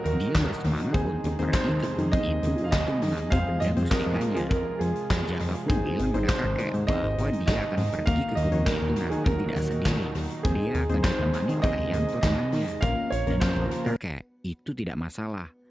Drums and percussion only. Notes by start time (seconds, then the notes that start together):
0.05 closed hi-hat
0.20 closed hi-hat
0.35 kick, snare, clap, closed hi-hat
0.65 open hi-hat
0.80 closed hi-hat
0.94 kick, closed hi-hat
1.24 closed hi-hat
1.39 closed hi-hat
1.54 kick, snare, clap, closed hi-hat
1.83 closed hi-hat
1.98 closed hi-hat
2.13 kick, closed hi-hat
2.43 closed hi-hat
2.58 closed hi-hat
2.73 kick, snare, clap, closed hi-hat
3.02 open hi-hat
3.17 closed hi-hat
3.32 kick, closed hi-hat
3.62 closed hi-hat
3.76 closed hi-hat
3.91 kick, snare, clap, closed hi-hat
4.21 closed hi-hat
4.36 closed hi-hat
4.51 kick, closed hi-hat
4.81 closed hi-hat
4.96 closed hi-hat
5.10 kick, snare, clap, closed hi-hat
5.40 open hi-hat
5.55 closed hi-hat
5.70 kick, closed hi-hat
5.99 closed hi-hat
6.14 closed hi-hat
6.29 kick, snare, clap, closed hi-hat
6.59 closed hi-hat
6.74 closed hi-hat
6.88 kick, closed hi-hat
7.18 closed hi-hat
7.33 closed hi-hat
7.48 kick, snare, clap, closed hi-hat
7.78 open hi-hat
7.93 closed hi-hat
8.07 kick, closed hi-hat
8.37 closed hi-hat
8.52 closed hi-hat
8.66 kick, snare, clap, closed hi-hat
8.96 closed hi-hat
9.11 closed hi-hat
9.26 kick, closed hi-hat
9.56 closed hi-hat
9.71 closed hi-hat
9.86 kick, snare, clap, closed hi-hat
10.15 open hi-hat
10.30 closed hi-hat
10.45 kick, closed hi-hat
10.75 closed hi-hat
10.89 closed hi-hat
11.04 kick, snare, clap, closed hi-hat
11.34 closed hi-hat
11.49 closed hi-hat
11.64 kick, closed hi-hat
11.94 closed hi-hat
12.08 closed hi-hat
12.23 kick, snare, clap, closed hi-hat
12.53 open hi-hat
12.68 closed hi-hat
12.83 kick, closed hi-hat
13.12 closed hi-hat
13.27 closed hi-hat
13.42 kick, snare, clap, closed hi-hat
13.71 closed hi-hat
13.87 closed hi-hat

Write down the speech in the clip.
Dia bersemangat untuk pergi ke gunung itu untuk mengambil benda mustikanya. Jaka pun bilang pada kakek bahwa dia akan pergi ke gunung itu nanti tidak sendiri. Dia akan ditemani oleh Yanto temannya. Dan menurut kakek, itu tidak masalah.